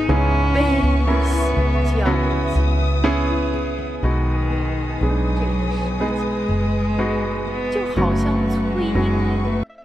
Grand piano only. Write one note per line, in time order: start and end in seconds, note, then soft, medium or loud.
0.00 0.12 G#3 medium
0.00 0.09 B3 medium
0.00 0.12 D#4 medium
0.00 0.09 G#4 medium
0.00 0.12 B4 medium
0.09 1.53 G#2 medium
0.09 1.03 B3 medium
0.09 1.03 C#4 medium
0.09 1.03 E4 medium
0.09 1.03 G#4 medium
1.07 2.01 B3 medium
1.07 2.01 C#4 medium
1.07 2.01 E4 medium
1.07 2.01 A#4 medium
2.06 2.99 B3 medium
2.06 2.99 C#4 medium
2.06 3.00 E4 medium
2.06 3.00 F#4 medium
3.04 3.98 B3 medium
3.04 3.98 C#4 medium
3.04 3.98 E4 medium
3.04 3.98 G#4 medium
4.03 4.97 G#3 medium
4.03 4.97 B3 medium
4.03 4.97 D#4 medium
4.03 4.97 F#4 medium
5.02 5.95 G#3 soft
5.02 5.96 B3 soft
5.02 5.08 D4 soft
5.02 5.96 G#4 soft
5.09 5.99 D#4 soft
6.00 6.94 G#3 medium
6.00 6.94 B3 medium
6.00 6.94 D#4 soft
6.00 6.94 G#4 medium
6.99 7.92 G#3 medium
6.99 7.92 B3 medium
6.99 7.92 D#4 medium
6.99 7.92 F#4 medium
7.97 9.40 C#3 medium
7.97 8.90 F#3 medium
7.97 8.90 B3 medium
7.97 8.91 C#4 soft
7.97 8.90 F#4 medium
8.95 9.63 F#3 medium
8.95 9.63 B3 soft
8.95 9.63 C#4 soft
8.95 9.63 F#4 medium